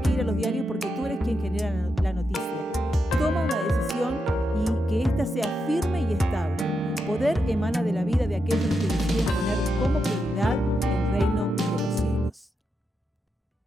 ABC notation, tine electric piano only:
X:1
M:4/4
L:1/8
Q:1/4=78
K:Bb
V:1 name="Tine electric piano"
[F,G,A,D]3 z3 B2 | [=E,^A,^C=c] ^c2 ^A2 [E,A,C] z2 | z [E,G,A,D]4- [E,G,A,D] [E,G,A,D] z | [B,,G,_D=Dc]2 z [B,,G,_D=DB]2 [B,,G,DA]2 z |]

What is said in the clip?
que ir a los diarios porque tú eres quien genera la noticia. Toma una decisión y que ésta sea firme y estable. Poder emana de la vida de aquellos que deciden poner como prioridad el reino de los cielos.